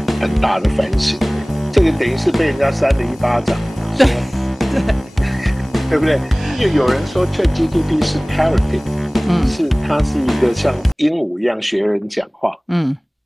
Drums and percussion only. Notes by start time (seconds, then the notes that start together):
0.08 snare, open hi-hat
0.36 kick, open hi-hat
0.65 kick, open hi-hat
0.80 snare
0.93 kick, open hi-hat
1.21 snare, open hi-hat
1.50 open hi-hat
1.78 kick, open hi-hat
2.06 open hi-hat
2.34 snare, open hi-hat
2.62 open hi-hat
2.90 kick, open hi-hat
3.19 open hi-hat
3.47 snare, open hi-hat
3.76 open hi-hat
4.04 kick, open hi-hat
4.33 open hi-hat
4.60 snare, open hi-hat
4.89 kick, open hi-hat
5.18 kick, open hi-hat
5.46 kick, open hi-hat
5.74 snare, open hi-hat
6.03 open hi-hat
6.31 kick, crash
6.60 open hi-hat
6.88 snare, open hi-hat
7.17 open hi-hat
7.45 kick, open hi-hat
7.74 open hi-hat
8.01 snare, open hi-hat
8.29 open hi-hat
8.58 kick, open hi-hat
8.86 open hi-hat
9.15 snare, open hi-hat
9.43 kick, open hi-hat
9.71 kick, open hi-hat
9.99 kick, open hi-hat
10.28 snare, open hi-hat
10.56 open hi-hat
10.85 kick, open hi-hat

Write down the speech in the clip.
很大的反省的。这个等于是被人家扇了一巴掌嘛， 说对。对不对？因为有人说 ChatGPT 是 parroting，嗯，是它是一个像鹦鹉一样学人讲话，嗯，